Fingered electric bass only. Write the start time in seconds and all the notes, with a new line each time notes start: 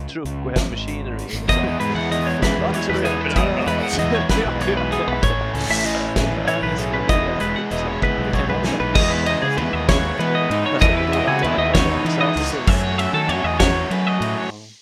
0.25 C#2
0.71 G#1
1.33 G#1
1.49 E2
1.79 G#2
1.95 E2
2.42 E3
2.58 E2
2.89 E2
3.66 E2
3.98 E2
4.45 B1
5.07 B1
5.23 A1
5.54 C#2
5.69 A1
6.16 A2
6.31 A1
6.62 B1
7.09 E1
7.41 E1
7.71 E1
8.18 B1
8.80 B1
8.95 E2
9.43 C#3
9.58 E2
9.73 D#2
10.19 E3
10.50 G#2
10.81 E2
11.27 C#3
11.43 E2
11.58 D#2
12.05 E3
12.36 C#2
12.67 F#2
13.13 D#3
13.29 F#2
13.44 E2
13.90 F#3
14.20 A2